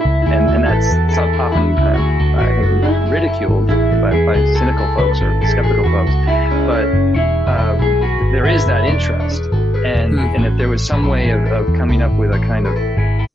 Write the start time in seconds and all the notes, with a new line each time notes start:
Already playing: E4 A4
0.01 E4
0.05 C#2
0.22 E4
0.26 D2 E4 G#4
0.48 D2 F#4 A4
0.66 A1 E4 A4 B4
0.90 E2 F#4 A4
1.09 E4 G#4 A4
1.33 E4 G#4
1.52 E2 D4 E4 F#4
1.77 C#2 C#4 E4
1.94 F#4 G#4
1.98 D2 E4
2.20 D2 F#4 A4
2.39 A1 E4 F#4 B4
2.62 F#1 F#4 A4
2.82 E4 G#4
3.06 E4 G#4
3.27 E4 A4
3.48 G#1
3.69 A1 E4 G#4
3.91 A1 F#4 A4
4.11 E2 E4 G#4 B4
4.34 C#2 F#4 G#4 A4
4.55 E4 G#4 A4
4.78 E4 G#4
4.98 C#2 C#4 F#4 B4
5.09 A4
5.21 G#1 C#4 E4
5.41 A1 E4 G#4 A4
5.63 A1 F#4 G#4 A4
5.84 E2 E4 F#4 B4
6.07 C#2 F#4 A4
6.27 E4 G#4
6.50 C#4 E4 G#4
6.72 E4 A4
6.93 F#1
7.15 E1 E4 G#4 C#5
7.47 F#1 G#4 B4
7.58 E1 E4 A4
7.79 B1 E4 G#4
8.01 F#4 G#4 B4
8.22 G#1
8.44 G#1 E4 G#4 B4
8.66 F#1
8.87 E1 D4 B4 D5
9.20 A4 C#5
9.31 G#4 B4
9.52 G#1 F#4 A4
9.74 G#4 B4
9.95 E1
10.18 E4 G#4
10.37 A1 C#4 F#4
10.60 A4 C#5
10.92 A1 G#4 B4
11.02 B1 E4 A4
11.25 A1 E4 G#4
11.46 E4 A4
11.68 E2
11.89 C#2 E4 A4
12.11 G#1
12.33 A1 A4 C#5
12.65 G#4 B4
12.76 E4 A4
12.97 G#1 E4 G#4
13.19 E4 A4